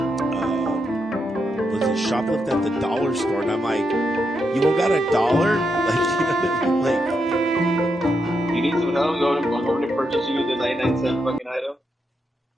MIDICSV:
0, 0, Header, 1, 4, 480
1, 0, Start_track
1, 0, Tempo, 925926
1, 1305, Time_signature, 3, 2, 24, 8
1, 1782, Tempo, 958466
1, 2262, Tempo, 906344
1, 4182, Tempo, 936037
1, 5905, End_track
2, 0, Start_track
2, 0, Title_t, "Synth pluck"
2, 0, Program_c, 0, 84
2, 101, Note_on_c, 0, 72, 66
2, 174, Note_off_c, 0, 72, 0
2, 219, Note_on_c, 0, 60, 85
2, 292, Note_off_c, 0, 60, 0
2, 342, Note_on_c, 0, 67, 59
2, 415, Note_off_c, 0, 67, 0
2, 580, Note_on_c, 0, 60, 84
2, 653, Note_off_c, 0, 60, 0
2, 700, Note_on_c, 0, 72, 58
2, 774, Note_off_c, 0, 72, 0
2, 821, Note_on_c, 0, 72, 61
2, 895, Note_off_c, 0, 72, 0
2, 940, Note_on_c, 0, 60, 94
2, 1014, Note_off_c, 0, 60, 0
2, 1061, Note_on_c, 0, 67, 63
2, 1134, Note_off_c, 0, 67, 0
2, 1181, Note_on_c, 0, 64, 66
2, 1254, Note_off_c, 0, 64, 0
2, 1300, Note_on_c, 0, 67, 93
2, 1373, Note_off_c, 0, 67, 0
2, 1537, Note_on_c, 0, 79, 66
2, 1610, Note_off_c, 0, 79, 0
2, 1656, Note_on_c, 0, 67, 85
2, 1729, Note_off_c, 0, 67, 0
2, 1775, Note_on_c, 0, 74, 60
2, 1847, Note_off_c, 0, 74, 0
2, 2015, Note_on_c, 0, 67, 81
2, 2089, Note_off_c, 0, 67, 0
2, 2137, Note_on_c, 0, 79, 61
2, 2210, Note_off_c, 0, 79, 0
2, 2258, Note_on_c, 0, 79, 64
2, 2333, Note_off_c, 0, 79, 0
2, 2381, Note_on_c, 0, 67, 95
2, 2455, Note_off_c, 0, 67, 0
2, 2506, Note_on_c, 0, 74, 63
2, 2578, Note_off_c, 0, 74, 0
2, 2624, Note_on_c, 0, 70, 63
2, 2696, Note_off_c, 0, 70, 0
2, 2739, Note_on_c, 0, 65, 89
2, 2812, Note_off_c, 0, 65, 0
2, 2975, Note_on_c, 0, 77, 62
2, 3047, Note_off_c, 0, 77, 0
2, 3093, Note_on_c, 0, 65, 86
2, 3165, Note_off_c, 0, 65, 0
2, 3209, Note_on_c, 0, 72, 61
2, 3281, Note_off_c, 0, 72, 0
2, 3444, Note_on_c, 0, 65, 87
2, 3518, Note_off_c, 0, 65, 0
2, 3568, Note_on_c, 0, 77, 61
2, 3641, Note_off_c, 0, 77, 0
2, 3687, Note_on_c, 0, 77, 61
2, 3761, Note_off_c, 0, 77, 0
2, 3808, Note_on_c, 0, 65, 92
2, 3882, Note_off_c, 0, 65, 0
2, 3933, Note_on_c, 0, 72, 62
2, 4007, Note_off_c, 0, 72, 0
2, 4054, Note_on_c, 0, 69, 64
2, 4128, Note_off_c, 0, 69, 0
2, 4177, Note_on_c, 0, 70, 85
2, 4250, Note_off_c, 0, 70, 0
2, 4420, Note_on_c, 0, 82, 64
2, 4492, Note_off_c, 0, 82, 0
2, 4541, Note_on_c, 0, 70, 78
2, 4613, Note_off_c, 0, 70, 0
2, 4661, Note_on_c, 0, 77, 53
2, 4733, Note_off_c, 0, 77, 0
2, 4904, Note_on_c, 0, 70, 83
2, 4975, Note_off_c, 0, 70, 0
2, 5023, Note_on_c, 0, 82, 55
2, 5094, Note_off_c, 0, 82, 0
2, 5141, Note_on_c, 0, 82, 59
2, 5213, Note_off_c, 0, 82, 0
2, 5261, Note_on_c, 0, 70, 86
2, 5334, Note_off_c, 0, 70, 0
2, 5382, Note_on_c, 0, 77, 57
2, 5454, Note_off_c, 0, 77, 0
2, 5504, Note_on_c, 0, 74, 61
2, 5575, Note_off_c, 0, 74, 0
2, 5622, Note_on_c, 0, 60, 82
2, 5693, Note_off_c, 0, 60, 0
2, 5857, Note_on_c, 0, 72, 59
2, 5905, Note_off_c, 0, 72, 0
2, 5905, End_track
3, 0, Start_track
3, 0, Title_t, "Felt piano"
3, 0, Program_c, 1, 0
3, 0, Control_c, 1, 64, 127
3, 0, Note_on_c, 1, 36, 65
3, 0, Note_on_c, 1, 64, 49
3, 104, Note_on_c, 1, 62, 45
3, 179, Note_off_c, 1, 64, 0
3, 217, Note_on_c, 1, 64, 53
3, 224, Note_off_c, 1, 62, 0
3, 341, Note_on_c, 1, 62, 44
3, 413, Note_off_c, 1, 64, 0
3, 455, Note_on_c, 1, 64, 47
3, 463, Note_off_c, 1, 62, 0
3, 583, Note_on_c, 1, 55, 49
3, 652, Note_off_c, 1, 64, 0
3, 702, Note_on_c, 1, 67, 48
3, 776, Note_off_c, 1, 55, 0
3, 818, Note_on_c, 1, 69, 44
3, 896, Note_off_c, 1, 67, 0
3, 939, Note_on_c, 1, 67, 47
3, 942, Note_off_c, 1, 69, 0
3, 1064, Note_on_c, 1, 64, 47
3, 1135, Note_off_c, 1, 67, 0
3, 1187, Note_on_c, 1, 72, 50
3, 1257, Note_off_c, 1, 64, 0
3, 1286, Note_off_c, 1, 36, 0
3, 1306, Note_off_c, 1, 72, 0
3, 1309, Note_on_c, 1, 43, 64
3, 1314, Control_c, 1, 64, 0
3, 1397, Control_c, 1, 64, 127
3, 1431, Note_on_c, 1, 67, 50
3, 1553, Note_on_c, 1, 65, 45
3, 1617, Note_off_c, 1, 67, 0
3, 1667, Note_off_c, 1, 65, 0
3, 1671, Note_on_c, 1, 67, 54
3, 1789, Note_on_c, 1, 65, 47
3, 1855, Note_off_c, 1, 67, 0
3, 1902, Note_off_c, 1, 65, 0
3, 1904, Note_on_c, 1, 67, 48
3, 2028, Note_on_c, 1, 58, 51
3, 2095, Note_off_c, 1, 67, 0
3, 2150, Note_on_c, 1, 70, 51
3, 2217, Note_off_c, 1, 58, 0
3, 2269, Note_on_c, 1, 72, 48
3, 2340, Note_off_c, 1, 70, 0
3, 2389, Note_off_c, 1, 72, 0
3, 2391, Note_on_c, 1, 70, 55
3, 2515, Note_on_c, 1, 67, 55
3, 2582, Note_off_c, 1, 70, 0
3, 2633, Note_on_c, 1, 69, 58
3, 2702, Note_off_c, 1, 67, 0
3, 2726, Note_off_c, 1, 43, 0
3, 2749, Note_off_c, 1, 69, 0
3, 2751, Note_on_c, 1, 33, 70
3, 2755, Control_c, 1, 64, 0
3, 2849, Control_c, 1, 64, 127
3, 2870, Note_on_c, 1, 65, 59
3, 2988, Note_on_c, 1, 64, 49
3, 3053, Note_off_c, 1, 65, 0
3, 3101, Note_off_c, 1, 64, 0
3, 3107, Note_on_c, 1, 65, 58
3, 3226, Note_on_c, 1, 64, 48
3, 3290, Note_off_c, 1, 65, 0
3, 3337, Note_off_c, 1, 64, 0
3, 3341, Note_on_c, 1, 65, 57
3, 3461, Note_on_c, 1, 60, 58
3, 3526, Note_off_c, 1, 65, 0
3, 3574, Note_on_c, 1, 72, 60
3, 3647, Note_off_c, 1, 60, 0
3, 3698, Note_on_c, 1, 74, 48
3, 3765, Note_off_c, 1, 72, 0
3, 3814, Note_on_c, 1, 72, 53
3, 3815, Note_off_c, 1, 74, 0
3, 3941, Note_on_c, 1, 53, 51
3, 4008, Note_off_c, 1, 72, 0
3, 4060, Note_on_c, 1, 72, 56
3, 4134, Note_off_c, 1, 53, 0
3, 4161, Note_off_c, 1, 33, 0
3, 4182, Note_off_c, 1, 72, 0
3, 4189, Control_c, 1, 64, 0
3, 4192, Note_on_c, 1, 34, 65
3, 4280, Control_c, 1, 64, 127
3, 4306, Note_on_c, 1, 53, 47
3, 4425, Note_on_c, 1, 64, 42
3, 4496, Note_off_c, 1, 53, 0
3, 4544, Note_off_c, 1, 64, 0
3, 4555, Note_on_c, 1, 65, 50
3, 4674, Note_on_c, 1, 64, 41
3, 4741, Note_off_c, 1, 65, 0
3, 4787, Note_on_c, 1, 65, 44
3, 4788, Note_off_c, 1, 64, 0
3, 4911, Note_on_c, 1, 58, 41
3, 4976, Note_off_c, 1, 65, 0
3, 5033, Note_on_c, 1, 70, 47
3, 5098, Note_off_c, 1, 58, 0
3, 5145, Note_on_c, 1, 72, 40
3, 5219, Note_off_c, 1, 70, 0
3, 5263, Note_off_c, 1, 72, 0
3, 5268, Note_on_c, 1, 70, 47
3, 5390, Note_on_c, 1, 65, 42
3, 5458, Note_off_c, 1, 70, 0
3, 5513, Note_on_c, 1, 74, 45
3, 5578, Note_off_c, 1, 65, 0
3, 5608, Note_off_c, 1, 34, 0
3, 5627, Note_off_c, 1, 74, 0
3, 5630, Note_on_c, 1, 36, 57
3, 5631, Control_c, 1, 64, 0
3, 5716, Control_c, 1, 64, 127
3, 5751, Note_on_c, 1, 64, 42
3, 5873, Note_on_c, 1, 62, 38
3, 5905, Note_off_c, 1, 36, 0
3, 5905, Note_off_c, 1, 62, 0
3, 5905, Note_off_c, 1, 64, 0
3, 5905, End_track
4, 0, Start_track
4, 0, Title_t, "Cello"
4, 0, Program_c, 2, 42
4, 0, Note_on_c, 2, 60, 88
4, 457, Note_on_c, 2, 57, 75
4, 465, Note_off_c, 2, 60, 0
4, 587, Note_on_c, 2, 55, 72
4, 595, Note_off_c, 2, 57, 0
4, 701, Note_on_c, 2, 58, 80
4, 709, Note_off_c, 2, 55, 0
4, 812, Note_on_c, 2, 57, 86
4, 819, Note_off_c, 2, 58, 0
4, 1289, Note_off_c, 2, 57, 0
4, 1292, Note_on_c, 2, 58, 87
4, 1534, Note_on_c, 2, 60, 81
4, 1542, Note_off_c, 2, 58, 0
4, 1648, Note_on_c, 2, 64, 80
4, 1655, Note_off_c, 2, 60, 0
4, 1766, Note_on_c, 2, 62, 89
4, 1774, Note_off_c, 2, 64, 0
4, 2254, Note_on_c, 2, 67, 99
4, 2262, Note_off_c, 2, 62, 0
4, 2737, Note_off_c, 2, 67, 0
4, 2740, Note_on_c, 2, 65, 116
4, 3445, Note_on_c, 2, 60, 97
4, 3453, Note_off_c, 2, 65, 0
4, 3574, Note_on_c, 2, 62, 93
4, 3582, Note_off_c, 2, 60, 0
4, 3679, Note_on_c, 2, 64, 107
4, 3687, Note_off_c, 2, 62, 0
4, 4171, Note_off_c, 2, 64, 0
4, 4174, Note_on_c, 2, 64, 84
4, 4657, Note_on_c, 2, 62, 68
4, 4665, Note_off_c, 2, 64, 0
4, 5138, Note_off_c, 2, 62, 0
4, 5141, Note_on_c, 2, 62, 77
4, 5622, Note_on_c, 2, 60, 80
4, 5630, Note_off_c, 2, 62, 0
4, 5905, Note_off_c, 2, 60, 0
4, 5905, End_track
0, 0, End_of_file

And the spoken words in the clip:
um, was it shoplift at the dollar store? And I'm like, you don't got a dollar? Like, you know what I mean? Like, You need some help? Go to, I'm going to purchase you the 99 cent fucking item.